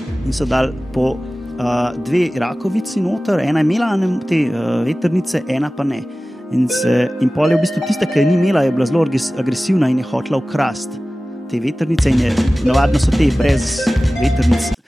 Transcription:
0.07 6.00 A#3 medium
0.07 6.00 C4 medium
0.07 11.96 D#4 medium
0.07 6.00 G4 medium
0.07 impact medium
6.04 11.96 G#3 medium
6.04 11.96 C4 medium
6.04 11.96 F4 medium
6.70 6.92 C5 medium
7.44 7.62 D#5 medium
7.63 7.80 D#5 medium
7.82 8.04 G5 medium
8.09 8.46 D#5 loud
11.99 12.08 C2 loud
11.99 14.74 A#3 medium
11.99 14.74 C4 medium
11.99 14.74 D#4 medium
11.99 14.74 G4 medium
11.99 kick loud
11.99 closed hi-hat medium
11.99 sub drop medium
12.10 snare soft
12.18 closed hi-hat medium
12.29 snare medium
12.37 snare loud
12.37 closed hi-hat medium
12.48 kick medium
12.56 closed hi-hat medium
12.66 12.88 C5 loud
12.74 13.48 C2 medium
12.74 closed hi-hat medium
12.94 closed hi-hat medium
13.03 kick loud
13.12 snare loud
13.12 closed hi-hat medium
13.22 snare soft
13.30 closed hi-hat medium
13.41 13.63 D#5 loud
13.49 13.58 C2 loud
13.49 kick loud
13.49 closed hi-hat medium
13.60 snare soft
13.68 closed hi-hat medium
13.78 13.83 C5 medium
13.87 13.93 C5 medium
13.87 snare loud
13.87 closed hi-hat medium
13.96 kick medium
14.04 kick loud
14.04 closed hi-hat medium
14.15 14.21 F5 medium
14.23 14.40 C2 loud
14.23 14.30 F5 medium
14.23 closed hi-hat medium
14.42 14.51 D#2 loud
14.42 closed hi-hat medium
14.52 14.58 F5 medium
14.52 snare loud
14.61 14.68 F5 medium
14.61 closed hi-hat medium
14.71 14.74 G1 loud
14.71 snare soft

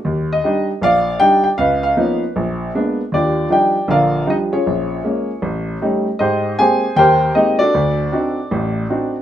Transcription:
0.05 0.38 D#2 medium
0.33 0.67 D#5 medium
0.44 0.69 G3 medium
0.44 0.70 D4 medium
0.44 0.70 D#4 medium
0.82 1.15 A#1 medium
0.82 1.55 D5 medium
0.82 1.18 F5 loud
1.20 1.46 G3 medium
1.20 1.46 D4 soft
1.20 1.46 D#4 medium
1.20 1.42 G5 loud
1.44 1.49 G5 medium
1.58 1.91 C#2 medium
1.58 2.32 B4 medium
1.58 1.82 F5 medium
1.83 2.19 F5 medium
1.97 2.22 F3 medium
1.97 2.23 A#3 medium
1.97 2.23 B3 soft
1.97 2.23 C#4 medium
1.97 2.23 D#4 medium
2.36 2.69 A#1 medium
2.75 3.00 G#3 medium
2.75 3.00 A#3 soft
2.75 3.00 B3 soft
2.75 3.00 D4 medium
3.12 3.45 D#2 medium
3.12 3.48 D4 soft
3.12 3.49 F4 medium
3.12 3.49 G4 medium
3.12 3.49 D5 medium
3.49 3.75 F3 soft
3.49 3.76 G3 soft
3.49 3.76 D4 soft
3.49 3.76 D#4 medium
3.49 3.87 G4 medium
3.49 3.87 D5 medium
3.49 3.87 G5 medium
3.88 4.21 A#1 medium
3.88 4.21 D3 medium
3.88 4.26 F4 medium
3.88 4.26 A#4 medium
3.88 4.26 D5 medium
3.88 4.25 F5 medium
4.26 4.53 F3 soft
4.26 4.52 G3 soft
4.26 4.53 D4 soft
4.26 4.29 D#4 medium
4.30 4.36 D#4 medium
4.30 4.35 D#5 medium
4.52 5.03 C#4 medium
4.52 5.39 F4 medium
4.52 5.39 G#4 medium
4.52 6.02 C#5 medium
4.67 4.99 A#1 medium
5.04 5.30 G#3 medium
5.04 5.30 A#3 medium
5.04 5.30 C#4 medium
5.42 5.75 A1 medium
5.82 6.07 G3 medium
5.82 6.07 A3 soft
5.82 6.07 C#4 soft
5.82 6.07 D#4 medium
6.19 6.53 G#2 medium
6.19 6.56 D#4 medium
6.19 6.56 G4 medium
6.19 6.56 C5 medium
6.19 6.59 D#5 medium
6.59 6.84 G#3 soft
6.59 6.84 A#3 soft
6.59 6.84 C4 soft
6.59 6.85 G4 medium
6.59 6.95 G#4 medium
6.59 6.95 C5 medium
6.59 6.94 G#5 medium
6.96 7.29 D#2 medium
6.96 7.34 G4 medium
6.96 7.33 A#4 medium
6.96 7.33 C5 medium
6.96 7.36 G5 loud
7.35 7.61 G#3 soft
7.35 7.61 A#3 medium
7.35 7.61 C4 soft
7.35 7.58 D#4 medium
7.35 7.62 G4 medium
7.35 7.58 D#5 medium
7.59 8.11 D4 medium
7.59 8.12 F#4 medium
7.59 9.10 A4 medium
7.59 9.09 D5 loud
7.74 8.07 D2 medium
8.12 8.38 C4 soft
8.12 8.38 D4 medium
8.12 8.38 D#4 soft
8.12 8.38 F#4 medium
8.51 8.84 A1 medium
8.51 8.84 A2 medium
8.90 9.15 C4 soft
8.90 9.15 D4 soft
8.90 9.15 D#4 soft
8.90 9.15 F#4 medium

